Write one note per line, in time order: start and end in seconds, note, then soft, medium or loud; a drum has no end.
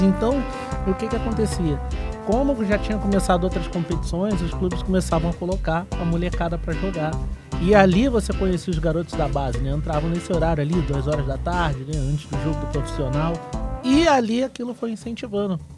0.00 0.28 G1 medium
0.00 0.34 D4 loud
0.31 0.46 B3 medium
0.31 1.34 C4 loud
0.31 0.46 D4 medium
0.31 0.46 G4 medium
0.31 0.46 B4 loud
0.31 kick medium
0.31 closed hi-hat medium
0.52 0.63 B3 medium
0.52 0.63 D4 medium
0.52 0.63 G4 medium
0.52 0.63 B4 medium
0.52 closed hi-hat medium
0.72 0.91 C2 medium
0.72 0.84 C3 medium
0.72 kick loud
0.72 closed hi-hat medium
1.11 1.31 C2 medium
1.11 1.24 C3 medium
1.11 1.26 C4 medium
1.11 1.26 E4 medium
1.11 1.26 G4 medium
1.11 1.26 C5 loud
1.11 kick medium
1.11 closed hi-hat medium
1.32 1.51 D2 medium
1.32 1.44 D3 medium
1.32 1.92 B3 medium
1.32 closed hi-hat medium
1.51 2.09 C2 medium
1.51 1.76 C3 medium
1.51 kick loud
1.51 cross-stick loud
1.51 closed hi-hat loud
1.91 2.75 A3 loud
1.91 2.06 C4 medium
1.91 2.06 E4 medium
1.91 2.07 G4 medium
1.91 2.07 C5 medium
1.91 kick loud
1.91 closed hi-hat medium
2.12 closed hi-hat soft
2.32 kick loud
2.32 closed hi-hat loud
2.71 3.48 A1 medium
2.71 2.96 A2 medium
2.71 2.86 C4 medium
2.71 3.93 C4 medium
2.71 2.86 E4 medium
2.71 2.87 A4 medium
2.71 2.87 C5 medium
2.71 kick loud
2.71 closed hi-hat medium
2.92 closed hi-hat soft
3.12 kick loud
3.12 cross-stick loud
3.12 closed hi-hat medium
3.51 3.66 C4 medium
3.51 3.67 E4 medium
3.51 3.67 A4 medium
3.51 3.67 C5 loud
3.51 kick medium
3.51 closed hi-hat medium
3.73 3.84 C4 medium
3.73 3.84 E4 medium
3.73 3.83 A4 medium
3.73 3.83 C5 medium
3.73 closed hi-hat medium
3.91 4.12 B1 medium
3.91 4.04 B2 medium
3.91 kick loud
3.91 closed hi-hat medium
4.31 4.51 B1 medium
4.31 4.44 B2 medium
4.31 4.47 C4 medium
4.31 4.47 E4 medium
4.31 4.47 A4 medium
4.31 4.47 C5 medium
4.31 kick medium
4.31 closed hi-hat medium
4.52 4.71 C2 medium
4.52 4.64 C3 medium
4.52 muted clean electric guitar stroke soft
4.52 closed hi-hat medium
4.71 5.29 B1 medium
4.71 4.96 B2 medium
4.71 kick loud
4.71 cross-stick loud
4.71 closed hi-hat loud
5.11 5.26 C4 medium
5.11 5.27 E4 medium
5.11 5.27 A4 medium
5.11 5.27 C5 loud
5.11 kick medium
5.11 closed hi-hat medium
5.32 closed hi-hat soft
5.52 kick loud
5.52 closed hi-hat loud
5.92 6.69 G1 medium
5.92 6.16 G2 medium
5.92 6.07 B3 medium
5.92 6.07 D4 medium
5.92 6.07 G4 medium
5.92 6.07 B4 medium
5.92 kick loud
5.92 closed hi-hat medium
6.12 closed hi-hat medium
6.32 kick loud
6.32 cross-stick loud
6.32 closed hi-hat medium
6.72 6.87 B3 medium
6.72 6.87 D4 medium
6.72 6.87 G4 loud
6.72 6.88 B4 loud
6.72 kick medium
6.72 closed hi-hat medium
6.93 7.04 B3 medium
6.93 7.04 D4 medium
6.93 7.04 G4 medium
6.93 7.04 B4 medium
6.93 closed hi-hat medium
7.12 7.32 C2 loud
7.12 7.25 C3 medium
7.12 kick loud
7.12 closed hi-hat medium
7.52 7.72 C2 medium
7.52 7.65 C3 medium
7.52 7.67 C4 medium
7.52 7.68 E4 medium
7.52 7.68 G4 medium
7.52 7.68 C5 medium
7.52 kick medium
7.52 closed hi-hat medium
7.73 7.91 D2 medium
7.73 7.85 D3 medium
7.73 closed hi-hat medium
7.92 8.49 C2 medium
7.92 8.17 C3 medium
7.92 kick loud
7.92 cross-stick loud
7.92 closed hi-hat loud
8.32 8.47 C4 medium
8.32 8.47 E4 medium
8.32 8.47 G4 medium
8.32 8.48 C5 medium
8.32 kick loud
8.32 closed hi-hat medium
8.53 closed hi-hat soft
8.73 kick loud
8.73 closed hi-hat loud
9.13 9.89 A1 medium
9.13 9.37 A2 medium
9.13 9.27 C4 medium
9.13 9.28 E4 medium
9.13 9.28 A4 medium
9.13 9.28 C5 medium
9.13 kick loud
9.13 closed hi-hat medium
9.33 closed hi-hat medium
9.53 kick loud
9.53 cross-stick loud
9.53 closed hi-hat medium
9.93 10.08 C4 medium
9.93 10.08 E4 medium
9.93 10.08 A4 medium
9.93 10.08 C5 medium
9.93 kick medium
9.93 cross-stick medium
9.93 closed hi-hat medium
10.15 10.25 C4 medium
10.15 10.25 E4 medium
10.15 10.25 A4 medium
10.15 10.25 C5 medium
10.15 closed hi-hat medium
10.33 10.53 B1 loud
10.33 10.46 B2 medium
10.33 kick loud
10.33 closed hi-hat medium
10.72 10.93 B1 medium
10.72 10.85 B2 medium
10.72 10.88 C4 medium
10.72 10.88 E4 medium
10.72 10.88 A4 medium
10.72 10.88 C5 medium
10.72 kick medium
10.72 closed hi-hat medium
10.93 11.12 C2 medium
10.93 11.05 C3 medium
10.93 muted clean electric guitar stroke medium
10.93 closed hi-hat medium
11.12 11.70 B1 medium
11.12 11.37 B2 medium
11.12 kick loud
11.12 cross-stick loud
11.12 closed hi-hat loud
11.52 11.68 C4 medium
11.52 11.68 E4 medium
11.52 11.68 A4 medium
11.52 11.68 C5 medium
11.52 kick medium
11.52 open hi-hat medium
11.73 closed hi-hat soft
11.93 kick loud
11.93 closed hi-hat loud
11.93 crash medium
12.33 13.10 G1 loud
12.33 12.57 G2 medium
12.33 12.48 B3 medium
12.33 12.48 D4 medium
12.33 12.76 D4 loud
12.33 12.48 G4 medium
12.33 12.48 B4 medium
12.33 kick loud
12.33 closed hi-hat medium
12.53 closed hi-hat medium
12.73 13.04 E4 loud
12.73 kick loud
12.73 cross-stick loud
12.73 closed hi-hat medium
12.94 muted clean electric guitar stroke medium
13.02 13.28 D4 medium
13.13 13.28 B3 medium
13.13 13.28 D4 medium
13.13 13.28 G4 loud
13.13 13.28 B4 loud
13.13 kick medium
13.13 closed hi-hat medium
13.29 13.53 B3 medium
13.35 closed hi-hat medium
13.53 13.73 A1 medium
13.53 13.66 A2 medium
13.53 13.84 C4 medium
13.53 kick loud
13.53 closed hi-hat medium
13.82 14.06 E4 loud
13.93 14.06 A1 medium
13.93 14.06 A2 medium
13.93 14.06 C4 medium
13.93 14.06 E4 medium
13.93 14.06 A4 medium
13.93 14.06 C5 medium
13.93 kick medium
13.93 closed hi-hat medium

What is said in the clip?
Então, o que que acontecia? Como já tinha começado outras competições, os clubes começavam a colocar a molecada para jogar. E ali você conhecia os garotos da base, né? Entravam nesse horário ali, duas horas da tarde, né? Antes do jogo do profissional. E ali aquilo foi incentivando,